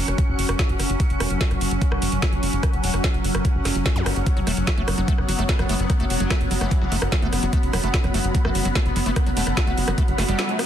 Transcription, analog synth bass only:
0.08 F#1
0.28 F#1
0.39 F#1
0.49 F#1
0.69 F#1
0.79 F#1
0.90 F#1
1.10 F#1
1.20 E1
1.30 F#1
1.51 F#1
1.61 F#1
1.71 F#1
1.92 F#1
2.02 F#1
2.12 F#1
2.33 F#1
2.43 F#1
2.53 F#1
2.73 F#1
2.84 E1
2.94 F#1
3.14 F#1
3.24 F#1
3.35 F#1
3.55 F#1
3.65 F#1
3.75 F#1
3.96 F#2
4.06 G1
4.16 F#1
4.37 F#1
4.47 E1
4.57 F#1
4.78 F#1
4.88 F#1
4.98 F#1
5.18 F#1
5.29 F#1
5.39 F#1
5.59 F#1
5.69 F#1
5.80 F#1
6.00 F#1
6.10 E1
6.20 F#1
6.41 F#1
6.51 F#1
6.61 F#1
6.82 F#1
6.92 F#1
7.02 F#1
7.22 F#1
7.33 F#1
7.43 F#1
7.63 F#1
7.73 E1
7.84 F#1
8.04 F#1
8.14 F#1
8.24 F#1
8.45 F#1
8.55 F#1
8.65 F#1
8.86 F#1
8.96 F#1
9.06 F#1
9.26 F#1
9.37 E1
9.47 F#1
9.67 F#1
9.77 F#1
9.88 F#1
10.08 G1
10.18 F#1
10.28 F#1

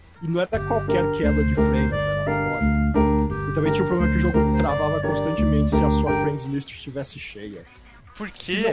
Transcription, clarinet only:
0.54 G4
0.88 A#4
1.23 C5
1.57 A#4
1.74 C5
1.92 D5
2.27 F5
3.30 G4
3.65 A#4
3.99 C5
4.33 A#4
4.52 C5
4.69 D5
5.02 D5
6.06 G5

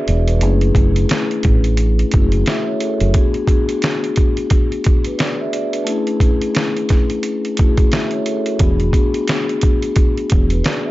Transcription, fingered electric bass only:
0.08 E1
0.42 F#1
0.75 F#1
1.45 A1
2.14 F#1
3.01 F#1
8.60 E1
10.32 E1

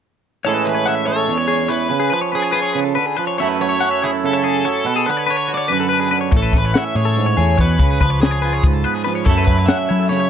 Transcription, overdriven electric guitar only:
0.47 A4
0.66 B4
0.88 E5
1.08 C#5
1.69 B4
2.14 B4
2.35 G#4
3.40 E5
3.62 C#5
4.03 G#4
4.26 A4
4.87 A4
5.11 B4
5.30 C#5
5.54 D5
5.73 B4
6.37 A4
6.58 B4
6.77 E5
6.97 C#5
7.61 B4
8.02 B4
8.21 G#4
9.25 A4
9.46 B4
9.66 E5
10.09 C#5

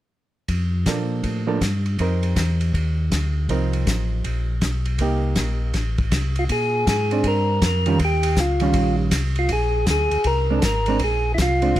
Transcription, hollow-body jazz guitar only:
0.87 F3 A#3 D4 A4
1.47 F3 A#3 D4 A4
2.00 C4 D#4 A#4
3.50 F3 C4 D#4 A#4
5.01 A#3 D#4 G4
7.12 C4 D4
7.86 D#3 G3 C#4 F4
8.61 D#3 G3 C#4 F4
10.50 G#3 C4 D4
10.88 G#3 C4 D4
11.62 G#3 C4 D4

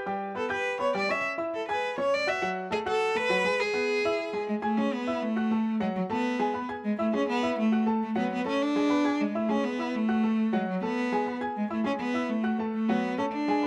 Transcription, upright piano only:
0.06 G3 G4 G5
0.35 B3 B4 B5
0.50 G4 G5 G6
0.79 B3 B4 B5
0.94 G3 G4 G5
1.09 C#4 C#5 C#6
1.38 E4 E5 E6
1.68 G#4 G#5 G#6
1.98 C#4 C#5 C#6
2.27 F#4 F#5 F#6
2.42 F#3 F#4 F#5
2.70 A3 A4 A5
2.86 F#4 F#5 F#6
3.15 A3 A4 A5
3.30 F#3 F#4 F#5
3.44 G#3 G#4 G#5
3.74 B3 B4 B5
4.05 E4 E5 E6
4.33 G#3 G#4 G#5
4.62 G#4 G#5 G#6
4.77 G#3 G#4 G#5
5.07 E4 E5 E6
5.36 F#4 F#5 F#6
5.51 A3 A4 A5
5.80 F#3 F#4 F#5
6.09 A3 A4 A5
6.39 G#3 G#4 G#5
6.54 B3 B4 B5
6.69 G#4 G#5 G#6
6.98 E4 E5 E6
7.13 G#3 G#4 G#5
7.43 E4 E5 E6
7.72 F#4 F#5 F#6
7.86 A3 A4 A5
8.15 F#3 F#4 F#5
8.45 A3 A4 A5
8.75 G#3 G#4 G#5
8.90 B3 B4 B5
9.04 G#4 G#5 G#6
9.35 E4 E5 E6
9.49 G#3 G#4 G#5
9.79 E4 E5 E6
10.09 F#4 F#5 F#6
10.23 A3 A4 A5
10.53 F#3 F#4 F#5
10.82 A3 A4 A5
11.12 G#3 G#4 G#5
11.26 B3 B4 B5
11.41 G#4 G#5 G#6
11.70 E4 E5 E6
11.84 G#3 G#4 G#5
12.14 E4 E5 E6
12.43 F#4 F#5 F#6
12.59 A3 A4 A5
12.89 F#3 F#4 F#5
13.18 A3 A4 A5
13.48 G#3 G#4 G#5
13.62 B3 B4 B5

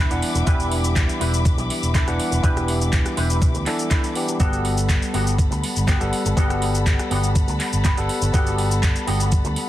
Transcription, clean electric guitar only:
Already playing: D4
0.00 E4 G4 B4
0.22 muted clean electric guitar stroke
0.35 muted clean electric guitar stroke
0.46 D4 E4 G4 B4
1.20 D4 E4 G4 B4
1.58 muted clean electric guitar stroke
1.69 muted clean electric guitar stroke
1.94 D4 E4 G4 A4
2.19 muted clean electric guitar stroke
2.31 muted clean electric guitar stroke
2.43 D4 E4 G4 B4
3.17 D4 E4 G4 B4
3.54 muted clean electric guitar stroke
3.66 muted clean electric guitar stroke
3.90 D4 E4 G4 B4
4.15 muted clean electric guitar stroke
4.28 muted clean electric guitar stroke
4.39 B3 F#4 G4 A4
5.13 B3 F#4 G4 A4
5.51 muted clean electric guitar stroke
5.63 muted clean electric guitar stroke
5.87 B3 F#4 G4 A4
6.12 muted clean electric guitar stroke
6.25 muted clean electric guitar stroke
6.37 B3 F#4 G4 A4
7.10 B3 F#4 G4 A4
7.48 muted clean electric guitar stroke
7.60 muted clean electric guitar stroke
7.84 B3 F#4 G4 B4
8.09 muted clean electric guitar stroke
8.21 muted clean electric guitar stroke
8.33 B3 F#4 G4 A4
9.07 B3 F#4 G4 A4
9.44 muted clean electric guitar stroke
9.56 muted clean electric guitar stroke

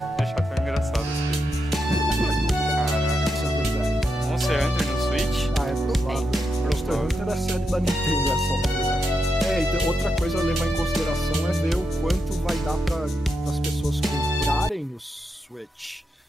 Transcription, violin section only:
Already playing: C#5
1.75 A5
2.52 F#5
2.90 E5
4.05 D5
4.43 D5
7.89 A#5
8.67 F#5
9.05 E5
10.13 E5
10.20 D5
10.59 D5
14.05 A5

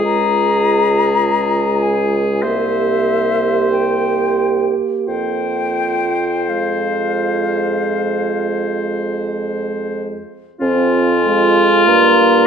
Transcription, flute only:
0.04 A#5
1.83 G#5
2.43 E5
3.72 G5
5.07 G5
6.49 F5
10.61 G#5
11.87 A#5

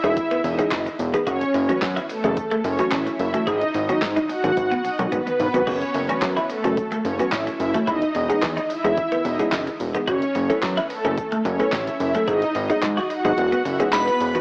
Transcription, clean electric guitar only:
0.04 C#4
0.31 B3
0.44 muted clean electric guitar stroke
0.59 C#4
0.72 D#4
0.86 muted clean electric guitar stroke
1.14 B3
1.27 F#4
1.54 muted clean electric guitar stroke
1.69 C#4
1.96 E4
2.09 muted clean electric guitar stroke
2.24 C#4
2.51 A3
2.64 muted clean electric guitar stroke
2.79 B3
2.92 C#4
3.06 muted clean electric guitar stroke
3.34 A3
3.47 G#4
3.74 muted clean electric guitar stroke
3.89 C#4
4.17 D#4
4.30 muted clean electric guitar stroke
4.44 C#4
4.72 B3
4.85 muted clean electric guitar stroke
4.99 C#4
5.12 B3
5.27 muted clean electric guitar stroke
5.54 B3
5.67 F#4
5.95 muted clean electric guitar stroke
6.09 C#4
6.37 E4
6.50 muted clean electric guitar stroke
6.64 C#4
6.92 A3
7.05 muted clean electric guitar stroke
7.19 B3
7.32 C#4
7.47 muted clean electric guitar stroke
7.74 A3
7.87 E4
8.15 muted clean electric guitar stroke
8.29 C#4
8.57 D#4
8.70 muted clean electric guitar stroke
8.85 C#4
9.12 B3
9.25 muted clean electric guitar stroke
9.40 C#4
9.53 D#4
9.67 muted clean electric guitar stroke
9.95 B3
10.08 F#4
10.35 muted clean electric guitar stroke
10.50 C#4
10.77 E4
10.90 muted clean electric guitar stroke
11.05 C#4
11.32 A3
11.45 muted clean electric guitar stroke
11.60 B3
11.73 C#4
11.87 muted clean electric guitar stroke
12.15 A3
12.28 G#4
12.55 muted clean electric guitar stroke
12.70 D#4
12.97 F#4
13.10 muted clean electric guitar stroke
13.25 D#4
13.52 B3
13.65 muted clean electric guitar stroke
13.80 C#4
13.93 D#4
14.07 muted clean electric guitar stroke
14.35 B3

